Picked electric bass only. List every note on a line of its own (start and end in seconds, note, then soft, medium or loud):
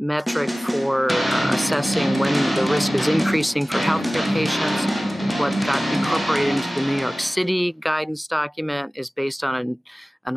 1.10 1.39 C1 loud
1.43 1.52 C1 medium
1.52 1.62 G#1 loud
1.63 1.82 C1 medium
1.84 1.93 C1 loud
1.94 2.04 A#1 medium
2.05 2.14 C1 medium
2.15 2.24 C1 medium
2.25 2.54 C1 loud
2.56 2.66 C1 medium
2.67 2.77 G1 loud
2.77 2.87 C1 medium
2.89 2.97 C1 medium
2.98 3.08 C1 medium
3.09 3.18 C1 medium
3.19 3.29 C1 medium
3.72 3.82 C1 loud
3.82 4.02 C1 medium
4.14 4.24 D1 loud
4.24 4.34 C1 medium
4.34 4.45 C1 medium
4.46 4.76 C1 loud
4.76 4.86 C1 medium
4.87 4.97 G#1 loud
4.98 5.18 C1 medium
5.19 5.29 C1 medium
5.31 5.40 A#1 loud
5.41 5.51 C1 medium
5.52 5.61 C1 medium
5.62 5.91 C1 loud
5.94 6.04 C1 medium
6.04 6.14 G1 loud
6.15 6.34 D#1 medium
6.36 6.46 C1 loud
6.47 6.56 G1 loud
6.59 6.77 A#1 medium
6.78 6.98 C1 medium
6.99 7.19 F1 medium
7.21 7.40 C1 medium
7.42 7.62 D1 loud
7.64 7.83 D#1 loud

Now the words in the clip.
metric for uh, assessing when the risk is increasing for healthcare patients. What got incorporated into the New York City guidance document is based on an, an